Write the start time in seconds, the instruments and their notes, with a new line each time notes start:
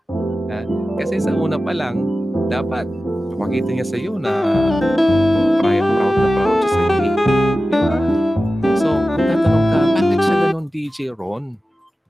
0.09 grand piano F2 E4
0.14 grand piano A3 B3
0.20 grand piano G4
0.67 grand piano F3 G3 A3 F4
0.88 grand piano D5
0.97 grand piano C5
1.06 grand piano B4
1.15 grand piano G2 A4
1.20 grand piano F3 A3
1.26 grand piano C4 G4
1.94 grand piano G3 C4 D4 G4
2.34 grand piano F2 E3 A3 B3 G4
3.04 grand piano F3 B3 A4
3.38 grand piano G2 F3
3.43 grand piano A3 C4
3.49 grand piano G4
4.25 alto saxophone G4
4.43 alto saxophone E4
4.54 grand piano C2
4.71 alto saxophone D4
4.81 grand piano E3 A3 B3 C4 D4, alto saxophone C4
4.98 alto saxophone E4
5.08 grand piano G1
5.35 grand piano E3 A3 B3 C4 D4
5.62 grand piano G2, alto saxophone F4
5.81 alto saxophone G4
5.89 grand piano G3 A#3 F4
6.16 grand piano C2
6.44 grand piano A#3 C4 E4, alto saxophone A4
6.63 alto saxophone G#4
6.71 grand piano F2
6.89 alto saxophone G4
6.98 grand piano G#3 D#4 F4 G4, alto saxophone F4
7.17 alto saxophone G#4
7.25 grand piano C2 C3, alto saxophone G#4
7.52 grand piano G#3 D#4 F4 G4
7.72 alto saxophone D4
7.81 grand piano E2 E3
7.90 alto saxophone D#4
7.99 alto saxophone E4
8.08 grand piano G3 D4 E4
8.36 grand piano A1
8.63 grand piano G3 A3 A#3 C#4, alto saxophone G4
8.80 alto saxophone E4
8.91 grand piano D2
9.09 alto saxophone D4
9.17 grand piano F3 G3 C4 D4 E4, alto saxophone C4
9.35 alto saxophone E4
9.45 grand piano A1 A2
9.73 grand piano F3 G3 C4 D4 E4
9.99 grand piano G2, alto saxophone F4
10.18 alto saxophone G4
10.27 grand piano G3 B3 F4